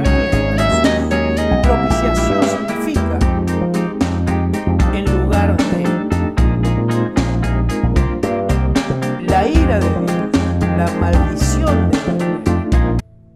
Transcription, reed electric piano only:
0.05 G#3 C#4 D#4 F#4
0.32 G#3 C#4 D#4 G#4
0.59 G#3 C#4 D#4 F#4
1.11 G#3 C#4 D#4 F#4
1.39 G#3 C#4 D#4 G#4
1.63 G#3 A#3 E4 G4
1.90 G#3 A#3 E4 G4
2.16 G#3 A#3 E4 G4
2.70 G#3 A#3 E4 G#4
2.96 G#3 A#3 E4 G4
3.21 G#3 C4 D#4 G4
3.48 G#3 C4 D#4 G#4 A#4
3.74 G#3 C4 D#4 G4
4.27 G#3 C4 D#4 G4
4.53 G#3 C4 D#4 G4
4.80 A3 D4 D#4 G4 C5
5.06 A3 D4 D#4 F4 D5
5.32 A3 D4 D#4 A4
5.85 A3 D4 D#4 G4
6.11 A3 D4 D#4 G4 A4
6.39 G#3 C4 D#4 F4 G#4
6.65 G#3 C4 D#4 F4 A#4
6.90 G#3 C4 D#4 F4
6.94 C5
7.43 G#3 C4 D#4 G4
7.69 G#3 C4 D#4 F4 A#4
7.96 G3 A#3 D4 F4 C5
8.22 G3 A#3 D4 F4 D5
8.49 D3 G3 A#3 G4 D#5
9.02 G3 A#3 D4 G4
9.27 G3 A#3 D4 G4 A#4
9.54 G#3 C4 D#4 G4 C5
9.81 G#3 C4 D#4 A#4 D5
10.08 G#3 C4 D#4 G#4 D#5
10.61 G#3 C4 D#4 G#4
10.87 G#3 C4 D#4 A#4 C5
11.13 A3 D4 D#4 G4 D5
11.40 A3 D4 D#4 G4 D#5
11.67 A3 D4 D#4 A4 F5
12.19 A3 D4 D#4 F4
12.46 A3 D4 D#4 F4
12.73 G#3 C4 D#4 F4 A#4

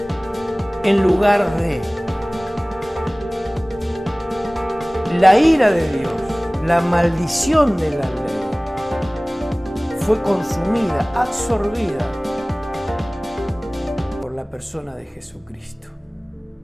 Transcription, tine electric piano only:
0.09 A#3 G4 A4
0.59 A#3 G4 A4
0.97 A#3 G4 A4
2.08 A#3 G4 A4
2.57 A#3 G4 A4
2.96 A#3 G4 A4
4.06 A#3 G4 A4
4.56 A#3 G4 A4
4.94 A#3 G4 A4
6.04 A#3 G4 A4
6.29 A#3 G4 A4
6.54 C4 D4 G4
6.92 C4 D4 F4
8.03 C4 D4 G4
8.52 C4 D4 G4
8.91 C4 D4 F4
10.01 C4 D4 G4
10.51 C4 D4 G4
10.89 C4 D4 F4
11.99 C4 D4 G4
12.49 C4 D4 G4
12.87 C4 D4 F4
13.98 C4 D4 G4

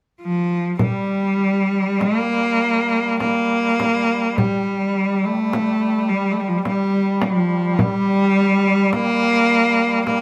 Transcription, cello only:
0.21 F3
0.81 G3
2.01 A#3
3.20 A#3
4.39 G3
5.25 A3
6.10 G3
6.32 A3
6.40 G3
6.48 F3
6.58 G3
6.66 G3
7.22 F3
7.79 G3
8.94 A#3
10.06 A#3

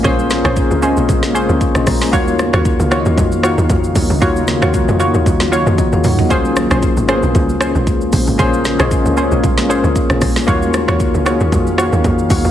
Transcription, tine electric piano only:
Already playing: A#3 C#4 F4 G#4 C5
0.03 A#3 C#4 F4 G#4 C5
0.43 A#3 C#4 F4 G#4 C5
0.81 A#3 C4 F4 G#4 D#5
0.88 C#4
1.33 A#3 C#4 F4 G#4 C5
1.61 F5 C#6
1.76 D#5 C6
1.87 C#5 A#5
2.02 C5 G#5
2.12 A#3 D#4 F4 F#4 C#5
2.90 A#3 D#4 F4 F#4 C#5
3.00 D#5
4.20 A#3 D#4 F4 F#4 C#5
4.61 A#3 D#4 F4 F#4 C#5
4.99 A#3 D#4 F4 F#4 C#5
5.51 A#3 D#4 F4 F#4 C#5
5.79 F#4 D#5
5.93 G#4 F5
6.05 A#4 F#5
6.19 F#4 D#5
6.29 A#3 C#4 F4 G#4 C5
7.08 A#3 C#4 F4 G#4 B4
7.17 C5
8.38 A#3 C#4 F4 G#4 C5
8.78 A#3 C#4 F4 G#4 D#5
9.16 A#3 C#4 F4 G#4 C#5
9.68 A#3 C#4 F4 G#4 C#5
10.47 A#3 D#4 F4 F#4 C#5
11.25 A#3 D#4 F4 F#4 G#4

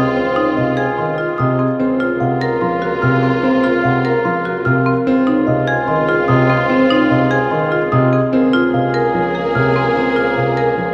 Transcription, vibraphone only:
Already playing: G#4
0.17 C5
0.37 C#5
0.57 F5
0.78 G#5
0.98 D#5
1.19 G#4
1.40 D#5
1.60 G#4
1.80 C5
2.01 C#5
2.20 F#5
2.41 A#5
2.61 F5
2.82 A#4
3.02 F5
3.23 A#4
3.43 C5
3.63 C#5
3.84 F#5
4.04 A#5
4.25 F5
4.45 A#4
4.66 F5
4.86 A#4
5.07 C5
5.27 C#5
5.47 F5
5.67 G#5
5.88 D#5
6.08 G#4
6.28 D#5
6.48 G#4
6.69 C5
6.89 C#5
7.10 F5
7.31 G#5
7.51 D#5
7.71 G#4
7.92 D#5
8.13 G#4
8.33 A#4
8.54 C5
8.74 F5
8.94 G#5
9.16 C#5
9.36 G#4
9.55 C#5
9.75 G#4
9.96 A#4
10.17 C5
10.38 F5
10.58 G#5
10.78 C#5

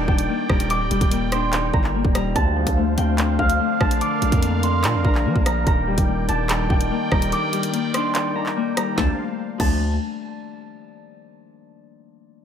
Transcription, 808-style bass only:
0.08 D#1
0.50 D#1
0.80 D1
0.91 D#1
1.01 D#1
1.74 G1
2.05 D#1
2.36 D2
2.67 D2
2.98 D2
3.39 D2
3.81 A#1
4.22 A#1
4.32 F2
4.84 A#2
4.94 F2
5.05 A#1
5.25 F3
5.36 A#1
5.67 D#1
5.98 D#1
6.29 D#1
6.70 D#1
7.12 D#1
8.98 D2
9.60 D2

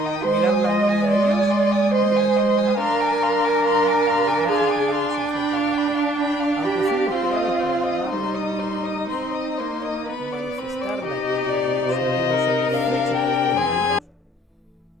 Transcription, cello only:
Already playing: D#4
0.24 C5
0.64 D#5
1.05 D5
1.91 C5
2.78 A#4
4.49 G#4
5.33 D4
6.65 G4
7.12 F4
8.10 D#4
11.03 C3
13.55 F2

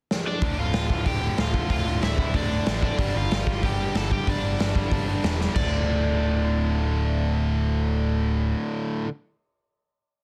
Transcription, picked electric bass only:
0.42 D1
0.58 D1
0.74 D1
0.90 D1
1.06 D1
1.38 D1
1.70 D1
1.88 D1
2.03 D1
2.18 D1
2.34 D1
2.67 A1
2.98 G1
3.15 G1
3.31 G1
3.47 G1
3.63 G1
3.95 G1
4.27 G1
4.44 G1
4.60 G1
4.76 G1
4.92 G1
5.24 E1
5.56 D1

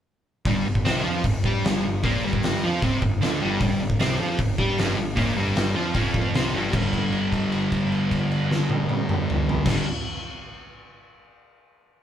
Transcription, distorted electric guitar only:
0.46 G2 G3
0.66 G2
0.85 C3 C4
1.04 F3 F4
1.23 G2
1.45 G3 G4
1.65 G2 G3
1.84 G2
2.03 A#2 A#3
2.24 G2 G3
2.63 F3 F4
2.83 C3 C4
3.02 G2
3.22 D3 D4
3.41 G2 G3
3.62 G2 G3
3.81 G2
4.00 C3 C4
4.20 F3 F4
4.40 G2
4.58 G3 G4
4.79 G2 G3
4.98 G2
5.16 A#2 A#3
5.35 G2 G3
5.75 F3 F4
5.94 F2 F3
6.35 C3 C4
6.54 G2 G3
6.73 G2 D3 G3
9.65 G2 D3
9.70 G3

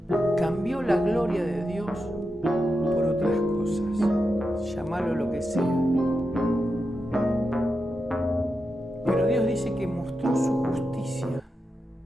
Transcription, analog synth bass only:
0.12 F1
0.71 G#1
0.90 G#1
1.29 A#1
1.68 C2
1.87 C2
2.46 D#2
3.24 G#1
3.82 C2
4.02 C2
4.41 C#2
4.80 D#2
4.99 D#2
5.57 F1
6.35 A#1
6.94 C#2
7.13 C#2
7.52 D#2
7.91 F2
8.11 F2
9.08 C2
10.05 G1
10.25 G1
10.64 A#1
11.03 G1
11.22 G1

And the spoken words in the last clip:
Cambió la gloria de Dios por otras cosas. Llámalo lo que sea. Pero Dios dice que mostró su justicia.